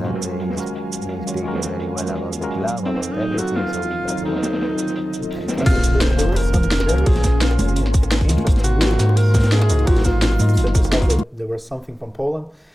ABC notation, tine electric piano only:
X:1
M:4/4
L:1/16
Q:"Swing 16ths" 1/4=171
K:Bbm
V:1 name="Tine electric piano"
[A,DFGB]6 [A,DFGB]8 [A,DFGd]2 | [A,DFGB]6 [A,DFGd]4- [A,DFGd] [A,DFGB] z4 | [G,CEF=A]6 [G,CEFA]8 [G,CEFc]2 | [G,CEF=A]6 [G,CEFc]4- [G,CEFc] z3 [G,CEFe] z |
[B,DFAc]6 [B,DFAc]8 [B,DFAd]2 | [B,DFAc]6 [B,DFAd]4- [B,DFAd] z3 [B,DFAe] z | [B,EGcf]6 [B,EFGc]8 [B,EFGe]2 | [G,B,EFc]6 [G,B,EFe]4 [B,EFGc] z2 [B,EFGf]3 |]